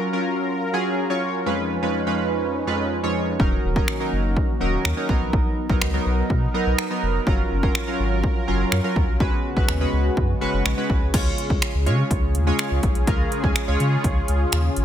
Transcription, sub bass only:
3.40 D#1
3.64 D#1
4.12 F#1
4.61 D#1
4.85 D#2
5.09 B1
5.21 A#1
5.33 B1
5.70 A#1
5.82 C#2
6.06 B1
6.30 B2
6.66 B1
7.03 F1
7.27 F#1
7.51 F#1
7.99 G#1
8.48 F#1
8.72 F#2
8.96 D#2
9.08 B1
9.20 C#2
9.57 B1
9.69 D#2
9.93 C#2
10.17 F#2
10.41 F#1
10.53 F#1
10.65 A#1
10.90 B1
11.02 C#2
11.14 C#2
11.50 C#2
11.74 C#2
11.87 C#3
12.11 C#2
12.35 D#2
12.71 C#2
12.83 A#1
12.95 B1
13.07 C#2
13.44 C#2
13.68 C#2
13.80 C#3
14.04 C#2
14.28 C#2
14.53 D#2
14.77 G#1

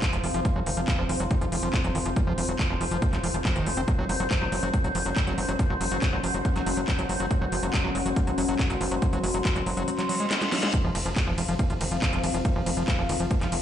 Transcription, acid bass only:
0.02 D#3
0.13 F3
0.24 F3
0.34 F3
0.45 F3
0.56 F#3
0.66 D#3
0.77 F3
0.88 F3
0.99 F3
1.09 F3
1.20 F#3
1.31 D#3
1.41 F3
1.52 F3
1.63 F3
1.74 F3
1.84 F#3
1.95 D#3
2.06 F3
2.16 F3
2.27 F3
2.38 F3
2.49 F#3
2.59 D#3
2.70 F3
2.81 F3
2.91 F3
3.02 F3
3.13 F#3
3.24 F3
3.34 F3
3.45 F3
3.56 D#3
3.66 C4
3.77 C4
3.88 F#3
3.99 F#3
4.09 F#3
4.20 F#3
4.31 F3
4.41 F#3
4.52 F#3
4.63 F#3
4.74 F#3
4.84 F#3
4.95 F3
5.06 F#3
5.16 F#3
5.27 F#3
5.38 F#3
5.49 F#3
5.59 F3
5.70 F#3
5.81 F#3
5.91 F#3
6.02 F#3
6.13 F#3
6.24 F3
6.34 F#3
6.45 F#3
6.56 F#3
6.66 F#3
6.77 F#3
6.88 F3
6.99 F#3
7.09 F#3
7.20 F#3
7.31 F#3
7.41 F#3
7.52 F3
7.63 F#3
7.74 F#3
7.84 F#3
7.95 F#3
8.06 F#3
8.16 F3
8.27 F#3
8.38 F#3
8.49 F#3
8.59 F#3
8.70 F#3
8.81 F3
8.91 F#3
9.02 F#3
9.13 F#3
9.23 F#3
9.34 F#3
9.45 F3
9.56 F#3
9.66 F#3
9.77 F#3
9.88 F#3
9.99 F#3
10.09 F#3
10.20 G#3
10.31 G#3
10.41 G#3
10.52 F#3
10.63 G#3
10.73 F3
10.84 F3
10.95 F3
11.06 F3
11.16 D#3
11.27 F3
11.38 F3
11.49 F3
11.59 F3
11.70 F3
11.81 D#3
11.91 F3
12.02 F3
12.13 F3
12.23 F3
12.34 F3
12.45 D#3
12.56 F3
12.66 F3
12.77 F3
12.88 F3
12.98 F3
13.09 D#3
13.20 F3
13.31 F3
13.41 F3
13.52 F3

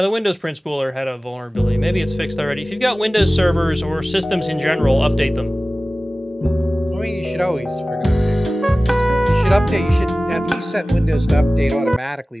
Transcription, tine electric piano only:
1.55 G#3 F#4 A#4
1.60 B4
3.17 F3 D#4 F#4
3.22 G#4
3.28 A4
4.23 D#5 F#5
4.41 B4
4.63 F#4 A4
4.79 A#3 E4 G#4
4.84 B4
4.90 C#5
6.41 D#3 B3 F#4 G4
6.45 C#5
7.25 B4 D#5
7.65 D#5 G5
7.88 D#5 F#5
8.03 G#3 F#4 G#4
8.08 B4
9.66 F3 F#3 D#4
9.70 G4
9.76 A4
11.28 A#3 E4 G#4
11.32 C5
11.39 C#5

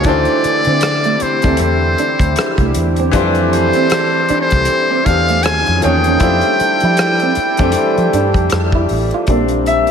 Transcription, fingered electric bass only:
0.05 D2
0.45 muted fingered electric bass stroke
0.67 D3
1.22 muted fingered electric bass stroke
1.45 D2
1.60 E2
2.20 D2
2.58 C2
2.76 E2
3.14 F2
4.30 muted fingered electric bass stroke
4.53 C2
5.07 E2
5.46 D#2
5.68 F2
5.85 E2
6.21 F2
6.61 muted fingered electric bass stroke
6.83 F3
7.37 muted fingered electric bass stroke
7.60 F2
7.98 F3
8.13 G2
8.35 F2
8.52 F2
8.91 A1
9.28 A#1

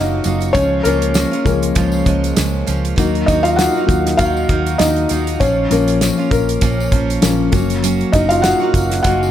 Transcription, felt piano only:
Already playing: F#3 A#3 C#4 D#4 F4 F#4 D#5 F5 F#5
0.53 C#4 C#5
0.83 A#3 A#4
1.45 F3 G#3 A#3 C#4 A#4
2.98 F#3 A#3 D#4
3.26 D#4 D#5
3.43 F4 F5
3.56 F#4 F#5
3.86 F#3 A#3 D#4
4.17 F#4 F5
4.78 D#4 D#5
5.40 C#4 C#5
5.70 F3 A#3 C#4 A#4
6.31 A#3 A#4
7.22 F3 A#3 C#4
7.52 F#3 A#3 C#4
8.12 D#4 D#5
8.29 F4 F5
8.42 F#4 F#5
9.03 F#4 F#5

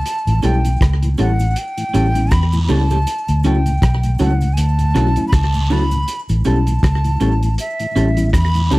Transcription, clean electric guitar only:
0.43 C#4 G4 A4
1.18 C#4 G4 A4
1.94 C#4 G4 A4
2.69 C#4 G4 A4
2.90 C#4 G4 A4
3.44 C#4 F#4 A4
4.19 C#4 F#4 A4
4.95 C#4 F#4 A4
5.70 C#4 F#4 A4
6.45 C#4 G4 A4
7.20 C#4 G4 A4
7.96 C#4 G4 A4
8.71 C#4 G4 A4

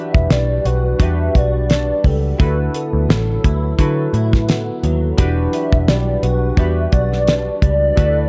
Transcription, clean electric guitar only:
Already playing: E3 F#3 D4
0.31 G3
0.65 F#4
1.01 G3
1.35 F#4
1.70 D4
2.05 G3
2.40 D3
2.74 B3
3.10 F#3
3.45 E4
3.79 F#3
4.14 E4
4.48 B3
4.84 F#3
5.19 E3
5.54 D4
5.89 G3
6.23 F#4
6.58 G3
6.93 F#4
7.28 D4
7.62 G3
7.97 D3

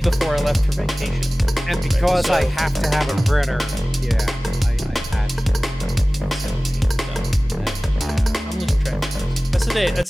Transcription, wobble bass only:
Already playing: F1
0.55 G1
1.06 F1
2.41 G1
2.75 G1
3.09 G2
3.26 G1
3.77 F1
5.12 F1
5.97 G1
6.48 F1
7.45 D#1
7.84 G1
8.01 D2
8.68 G1
9.19 F1

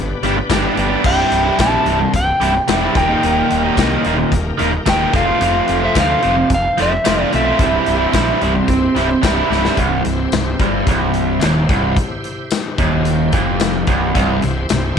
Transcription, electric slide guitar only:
Already playing: D5
1.06 G5
1.61 A5
2.16 G5
2.97 G5
4.89 G5
5.16 F5
5.85 E5
6.00 F5
6.54 F5
6.82 E5
7.35 E5

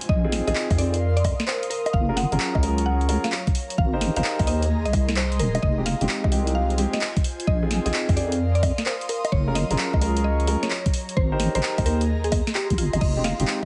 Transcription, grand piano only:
0.24 C4 D#4 F4 G#4
0.47 C4 D#4 F4 G#4
0.78 C4 D#4 F4 G#4
2.09 C#4 F4 G#4 A#4
2.32 C#4 F4 G#4 A#4
2.63 C#4 F4 G#4 A#4
3.09 C#4 F4 G#4 A#4
3.93 D#4 G4 A#4 C5
4.16 D#4 G4 A#4 C5
4.47 D#4 G4 A#4 C5
5.78 G#3 C4 D#4 G4
6.01 G#3 C4 D#4 G4
6.32 G#3 C4 D#4 G4
6.78 G#3 C4 D#4 G4
7.63 C4 D#4 F4 G#4
7.86 C4 D#4 F4 G#4
8.17 C4 D#4 F4 G#4
9.47 C#4 F4 G#4 A#4
9.71 C#4 F4 G#4 A#4
10.02 C#4 F4 G#4 A#4
10.48 C#4 F4 G#4 A#4
11.32 D#4 G4 A#4 C5
11.55 D#4 G4 A#4 C5
11.86 D#4 G4 A#4 C5
13.17 G#3 C4 D#4 G4
13.40 G#3 C4 D#4 G4

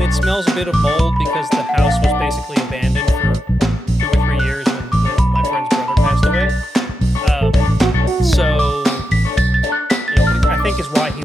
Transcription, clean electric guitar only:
Already playing: D4 A4 C#5
0.35 muted clean electric guitar stroke
0.46 muted clean electric guitar stroke
0.60 muted clean electric guitar stroke
0.87 D4 A4 C#5
0.99 muted clean electric guitar stroke
1.13 muted clean electric guitar stroke
1.25 D4 A4 C#5
1.39 muted clean electric guitar stroke
1.50 muted clean electric guitar stroke
1.65 muted clean electric guitar stroke
1.77 D4 A4 D5
1.91 muted clean electric guitar stroke
2.03 D4 A4 D5
2.43 muted clean electric guitar stroke
2.56 muted clean electric guitar stroke
2.69 muted clean electric guitar stroke
2.95 D4 A4 C#5
3.07 D4 A4 C#5
3.34 muted clean electric guitar stroke
3.47 muted clean electric guitar stroke
3.60 muted clean electric guitar stroke
3.74 muted clean electric guitar stroke
4.00 D4 A4 C#5
4.12 D4 A4 C#5
4.53 muted clean electric guitar stroke
4.66 muted clean electric guitar stroke
4.79 muted clean electric guitar stroke
5.05 D4 A4 C#5
5.17 muted clean electric guitar stroke
5.32 muted clean electric guitar stroke
5.43 D4 A4 C#5
5.59 muted clean electric guitar stroke
5.72 muted clean electric guitar stroke
5.85 muted clean electric guitar stroke
5.97 D4 A4 D5
6.12 muted clean electric guitar stroke
6.23 D4 A4 D5
6.63 muted clean electric guitar stroke
6.76 muted clean electric guitar stroke
6.90 muted clean electric guitar stroke
7.15 D4 A4 C#5
7.28 muted clean electric guitar stroke
7.42 muted clean electric guitar stroke
7.53 D4 A4 C#5
7.68 muted clean electric guitar stroke
7.80 muted clean electric guitar stroke
7.94 D4 A4 C#5
8.07 muted clean electric guitar stroke
8.20 muted clean electric guitar stroke
8.33 D4 A4 C#5
8.74 muted clean electric guitar stroke
8.86 muted clean electric guitar stroke
8.99 muted clean electric guitar stroke
9.25 D4 A4 C#5
9.38 muted clean electric guitar stroke
9.52 muted clean electric guitar stroke
9.63 D4 A4 C#5
9.78 muted clean electric guitar stroke
9.90 muted clean electric guitar stroke
10.05 muted clean electric guitar stroke
10.18 D4 A4 D5
10.32 muted clean electric guitar stroke
10.44 D4 A4 D5
10.84 muted clean electric guitar stroke
10.95 muted clean electric guitar stroke
11.10 muted clean electric guitar stroke

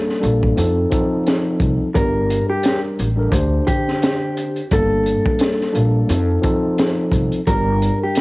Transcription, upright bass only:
0.23 A#1
0.58 F2
1.60 C2
1.96 G1
2.99 A1
3.32 D2
4.71 G1
5.75 A#1
6.10 F2
7.12 C2
7.47 G1

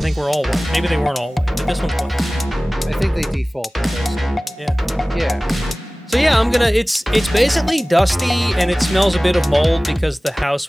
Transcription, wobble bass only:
0.44 A#1
0.65 C#2
1.48 F#1
1.89 C#2
2.10 C#2
2.51 D#1
2.72 D#1
2.92 F1
3.02 D#1
3.23 D#1
3.75 A#1
3.96 C#2
4.79 F#1
5.20 C#2
5.41 D#1
6.13 C#2
6.33 C#2
6.54 C#2
7.06 G#1
7.27 B1
8.10 F2
8.51 B1
8.72 B1
9.13 C#2
9.34 C#2
9.54 D#2
9.64 C#2
9.85 C#2
10.37 G#1

